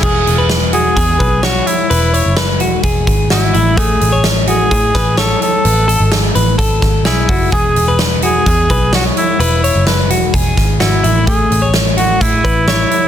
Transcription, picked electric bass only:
\new Staff \with { instrumentName = "Picked electric bass" } { \clef bass \time 4/4 \key e \major \tempo 4 = 128 e,,8 e,,4. e,8 b,,4 r8 | e,,8. fis,,8. e,,8 e,,8 gis,,8 gis,,8 a,,8~ | a,,8 a,,4. a,8 a,,4 r8 | a,,8. gis,,8. a,,8 r8 gis,,8 b,,8 fis,,8 |
e,,8 e,,4. e,8 b,,4 r8 | e,,8. fis,,8. e,,8 e,,8 gis,,8 gis,,8 a,,8~ | a,,8 a,,4. a,8 a,,4 r8 | }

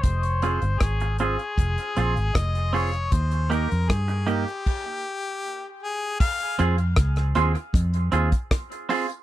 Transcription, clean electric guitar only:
\new Staff \with { instrumentName = "Clean electric guitar" } { \time 4/4 \key f \minor \tempo 4 = 78 r8 <c' f' aes'>8 r8 <c' f' aes'>8 r8 <c' f' aes'>8 r8 <c' f' aes'>8 | r8 <bes ees' g'>8 r8 <bes ees' g'>8 r2 | r8 <c' f' aes'>8 r8 <c' f' aes'>8 r8 <c' f' aes'>8 r8 <c' f' aes'>8 | }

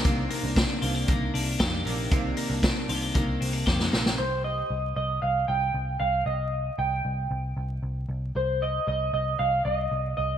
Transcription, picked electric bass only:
\new Staff \with { instrumentName = "Picked electric bass" } { \clef bass \time 4/4 \key c \minor \tempo 4 = 115 c,8 r16 c,8 r16 c,8 c,8 c,8 f,8 bes,,8 | c,8 r16 c,8 r16 c,8 c,8 c,8 f,8 bes,,8 | c,4 c,8 c,8 c,8 c,8 c,8 c,8 | c,4 c,8 c,8 c,8 c,8 c,8 c,8 |
c,4 c,8 c,8 c,8 c,8 c,8 c,8 | }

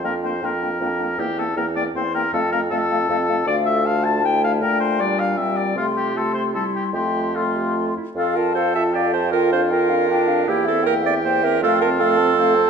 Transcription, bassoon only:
\new Staff \with { instrumentName = "Bassoon" } { \clef bass \time 3/4 \key f \major \tempo 4 = 157 f,4 f,4 f,4 | e,4 e,4 e,4 | f,4 f,4 f,4 | d,2. |
bes,2. | c2. | f,2~ f,8 r8 | f,2.~ |
f,2. | e,2. | f,2. | }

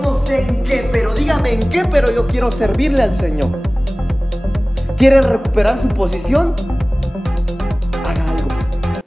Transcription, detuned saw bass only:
\new Staff \with { instrumentName = "Detuned saw bass" } { \clef bass \time 4/4 \key f \minor \tempo 4 = 133 r16 f,,16 r16 f,,16 r8. f,,16 r8 f,,16 aes,,16 r16 f,,16 f,16 r16 | r16 f,,16 r16 f,,16 r8. f,,16 r8 f,,16 aes,,16 r16 f,,16 f,16 r16 | r16 f,,16 r16 f,,16 r8. f,,16 r8 f,,16 aes,,16 r16 f,,16 f,16 r16 | r16 f,,16 r16 f,,16 r8. f,,16 r8. aes,,16 r16 c,16 r8 |
r16 f,,16 r16 f,,16 r8. f,,16 r8 f,,16 aes,,16 r16 f,,16 f,16 r16 | }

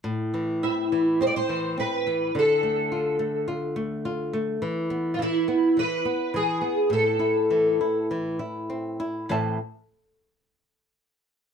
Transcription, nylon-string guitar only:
\new Staff \with { instrumentName = "Nylon-string guitar" } { \time 4/4 \key a \minor \tempo 4 = 104 a,8 e8 c'8 e8 c'8 e8 c'8 e8 | d8 a8 f'8 a8 f'8 a8 f'8 a8 | e8 b8 e8 b8 e8 b8 e8 b8 | a,8 e'8 e8 e'8 e8 e'8 c'8 e'8 |
<a, e c' a' e'' a''>8 r2. r8 | }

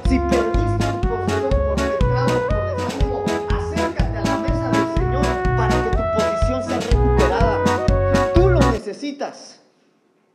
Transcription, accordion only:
\new Staff \with { instrumentName = "Accordion" } { \time 2/4 \key e \major \tempo 4 = 124 r8 <gis cis' eis'>8 r8 <gis cis' eis'>8 | r8 <a cis' fis'>8 r8 <a cis' fis'>8 | r8 <fis b dis'>8 r8 <fis b dis'>8 | r8 <gis b e'>8 r8 <gis b e'>8 |
r8 <a cis' e'>8 r8 <a cis' e'>8 | r8 <fis b e'>8 r8 <fis b dis'>8 | r8 <gis b e'>8 r8 <gis b e'>8 | \key b \major r8 <b dis' fis'>8 r8 <b dis' fis'>8 |
r8 <b cis' fis'>8 r8 <b cis' fis'>8 | }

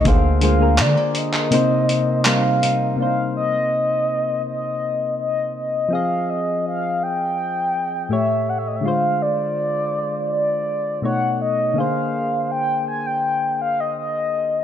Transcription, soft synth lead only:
\new Staff \with { instrumentName = "Soft synth lead" } { \time 4/4 \key c \minor \tempo 4 = 82 f''8 f''8 d''8 ees''4. f''4 | f''8 ees''4. ees''4 ees''8 ees''8 | f''8 ees''8 f''8 g''4. e''8 fis''32 e''32 ees''32 e''32 | f''8 d''4. d''4 fis''8 dis''8 |
f''4 g''8 aes''16 g''8. f''16 ees''16 ees''4 | }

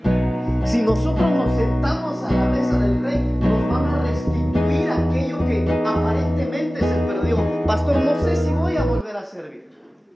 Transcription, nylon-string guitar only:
\new Staff \with { instrumentName = "Nylon-string guitar" } { \time 4/4 \key b \major \tempo 4 = 107 <b, fis b dis'>4 <b, fis b dis'>4 <b, fis b dis'>2 | <b, fis b dis'>2 <b, fis b dis'>2 | <e b dis' gis'>4. <b dis' gis'>8 <e b dis' gis'>2 | <e b dis' gis'>4 <e b dis' gis'>4 <e b dis' gis'>2 | }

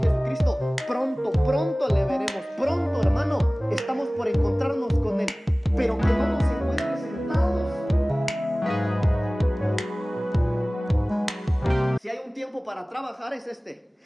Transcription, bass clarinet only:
\new Staff \with { instrumentName = "Bass clarinet" } { \clef bass \time 4/4 \key aes \major \tempo 4 = 80 c8 r16 c16 r8 d16 d8 r16 c16 c'16 r8 ges,8 | g,8 r16 a,16 r8 g,16 g,8 r16 g,16 g16 r8 c,8 | des,8 r16 ees,16 r8 des,16 des,8 r16 des,16 des16 r8 aes,8~ | aes,8 r16 aes,16 r8 bes,16 bes,8 r16 aes,16 aes16 r8 c8 | }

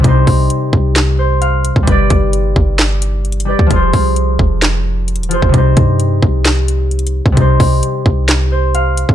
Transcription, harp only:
\new Staff \with { instrumentName = "Harp" } { \time 4/4 \key c \minor \tempo 4 = 131 << { r2 r8 c''8 f''4 | r1 | r1 | r1 |
r2 r8 c''8 f''4 | } \\ { <c g ees' c''>1 | <g g' b' d''>2.~ <g g' b' d''>8 <g g' b' d''>8 | <f f' aes' c''>2.~ <f f' aes' c''>8 <f f' aes' c''>8 | <c g ees' c''>1 |
<c g ees' c''>1 | } >> }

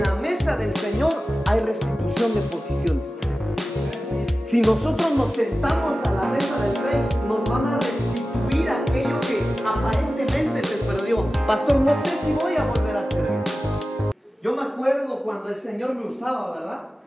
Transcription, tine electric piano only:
\new Staff \with { instrumentName = "Tine electric piano" } { \time 4/4 \key bes \minor \tempo 4 = 85 r1 | r1 | <des' f' aes' bes'>8. <des' f' aes' c''>8. <des' f' aes' bes'>2~ <des' f' aes' bes'>8 | <des' f' aes' bes'>8. <des' f' aes' bes'>8. <des' f' aes' c''>2~ <des' f' aes' c''>8 |
<c' ees' aes' c''>8. <c' ees' aes' ees''>8. <c' ees' aes' c''>2~ <c' ees' aes' c''>8 | }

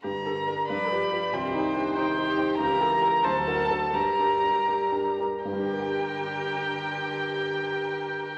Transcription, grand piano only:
\new Staff \with { instrumentName = "Grand piano" } { \time 6/8 \key g \minor \tempo 4. = 83 g,8 <d' g' bes'>8 <d' g' bes'>8 g,8 <f' g' b'>8 <f' g' b'>8 | c,8 <ees' g' c''>8 <ees' g' c''>8 <ees' g' c''>8 <ees' g' c''>8 <ees' g' c''>8 | cis,8 <e' g' ais'>8 <e' g' ais'>8 d,8 <d' fis' a'>8 <d' fis' a'>8 | g,8 <d' g' bes'>8 <d' g' bes'>8 <d' g' bes'>8 <d' g' bes'>8 <d' g' bes'>8 |
<g, g d' g' bes' g''>2.~ | <g, g d' g' bes' g''>2. | }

